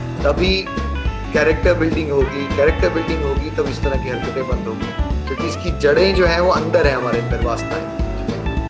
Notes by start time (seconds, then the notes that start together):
Already playing: E1 E2 B2
0.05 E3 G#3 D4 E4, ride
0.16 C#2 E2 B2 D3 E3 G#3 D4 E4, snare
0.34 B1 E3 G#3 D4 E4, snare
0.45 A1 A2 E3 G3 C#4 E4, kick, ride
0.64 G3 C#4 E4 C#5, ride
0.75 C#2 A2 E3 G3 C#4 E4, snare, ride
0.93 G3 C#4 E4 B4, ride
1.03 G1 E3 G3 C#4 E4 A4, kick, ride
1.23 G3 C#4 E4 F#4, ride
1.33 A1 A2 E3 G3 C#4 E4 A4, snare, ride
1.52 G3 C#4 E4, kick, ride
1.63 A1 A2 E3 G3 C#4 E4, kick, ride
1.81 G3 C#4 E4, ride
1.91 E2 A2 E3 G3 C#4 E4, snare, ride
2.08 G3 C#4 E4, ride
2.18 G2 E3 G3 E4 C5, kick, ride
2.36 G3 C#4 E4 C5, ride
2.49 F#2 A2 E3 G3 C#4 E4 C5, snare, ride
2.67 E2 G3 C#4 E4 A4, kick, ride
2.78 A1 A2 E3 G3 C#4 E4 A4, kick, ride
2.95 G3 C#4 E4 A4, ride
3.07 C#2 A2 E3 G3 C#4 E4 A4, snare, ride
3.24 G3 C#4 E4, ride
3.36 G1 E3 G3 C#4 E4, kick, ride
3.53 G3 C#4 E4, ride
3.65 A1 A2 E3 G3 C#4 E4, snare, ride
3.82 C#4 E4 A5, kick, ride
3.93 A1 A2 E3 G3 C#4 E4, kick, ride
4.12 G3 C#4 E4 G5, ride
4.22 E2 A2 E3 G3 C#4 E4 E5, snare, ride
4.40 G3 C#4 E4 C5, ride
4.51 G2 E3 G3 C#4 E4 A4, kick, ride
4.69 G3 C#4 E4 G4, ride
4.80 F#2 A2 E3 G3 C#4 E4, snare, ride
4.97 E2 G3 C#4 D4 E4, kick, ride
5.10 D2 D3 A3 C4 F#4, kick, ride
5.27 A3 C4 F#4 C5, ride
5.38 F#2 D3 A3 C4 F#4 D5, snare, ride
5.56 A3 C4 F#4 E5, ride
5.68 C2 D3 A3 C4 F#4, kick, ride
5.84 A3 C4 F#4, ride
5.94 D2 D3 A3 C4 F#4 A5, snare, ride
6.12 A3 C4 F#4 D5, kick, ride
6.23 D2 D3 A3 C4 F#4 A4, kick, ride
6.42 A3 C4 F#4, ride
6.52 A2 D3 A3 C4 F#4, snare, ride
6.71 A3 C4 F#4 B4, ride
6.82 C3 D3 A3 C4 F#4, kick, ride
6.99 A3 C4 F#4 D5, ride
7.12 B2 D3 A3 C4 F#4 E5, snare, ride
7.29 G1 A3 C4 F#4 F#5, kick, ride
7.41 A1 A2 E3 G3 C#4 E4 A5, kick, ride
7.57 G3 C#4 E4 E5, ride
7.70 C#2 A2 E3 G3 C#4 E4, snare, ride
7.87 G3 C#4 E4, ride
7.97 G1 A2 E3 F#3 G3 C#4 E4, kick, ride
8.16 G3 C#4 E4, ride
8.27 A1 A2 E3 G3 C#4 E4, snare, ride
8.45 G3 C#4 E4 A5, kick, ride
8.56 A1 A2 E3 G3 C#4 E4, kick, ride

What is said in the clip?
तभी कैरेक्टर बिल्डिंग होगी कैरेक्टर बिल्डिंग होगी, तब इस तरह की हरकतें बंद होगी। क्योंकि इसकी जड़ें जो है, वो अंदर है हमारे अंदर, वासनाएँ, ठीक है?